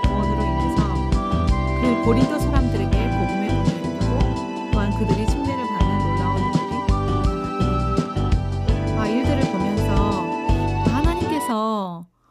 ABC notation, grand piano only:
X:1
M:4/4
L:1/8
Q:"Swing 16ths" 1/4=83
K:Ador
V:1 name="Grand piano"
[G,B,DE]3 [G,B,DE]2 [G,B,DE]3 | [G,B,CDE]3 [G,B,CE]4 z | [G,B,DG]3 [G,B,DG]2 [G,B,DG]3 | [A,B,DE]3 [A,B,DE]4 z |]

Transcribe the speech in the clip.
구원으로 인해서 그리고 고린도 사람들에게 복음의 문이 열리고 또한 그들이 침례를 받는 놀라운 일들이 일어나게 됩니다. 아, 일들을 보면서 아, 하나님께서